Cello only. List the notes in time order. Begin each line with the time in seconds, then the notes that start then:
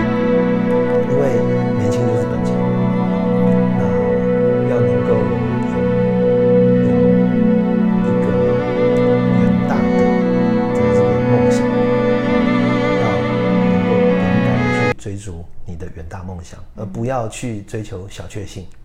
0.06 D4
0.11 E4
0.22 D4
1.05 F#4
2.01 E4
2.49 D4
3.46 C#4
3.94 B3
7.80 D4
9.72 F#4
10.22 E4
10.70 D4
11.11 D4
11.18 C#4
11.67 D4
13.61 B3
14.10 C#4
14.57 G#4